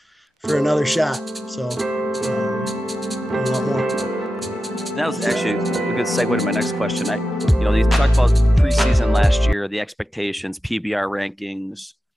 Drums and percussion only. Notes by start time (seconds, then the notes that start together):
0.48 shaker
0.92 shaker
1.14 shaker
1.27 shaker
1.35 shaker
1.71 shaker
1.79 shaker
2.14 shaker
2.23 shaker
2.67 shaker
2.89 shaker
3.02 shaker
3.11 shaker
3.46 shaker
3.54 shaker
3.89 shaker
3.98 shaker
4.42 shaker
4.64 shaker
4.78 shaker
4.86 shaker
5.22 shaker
5.30 shaker
5.65 shaker
5.73 shaker
6.18 shaker
6.39 shaker
6.53 shaker
6.61 shaker
6.97 shaker
7.05 shaker
7.40 shaker
7.48 kick, shaker
7.92 clap, shaker
8.14 shaker
8.27 shaker
8.36 shaker
8.58 kick
8.71 shaker
8.80 clap, shaker
8.93 kick
9.15 shaker
9.23 kick, shaker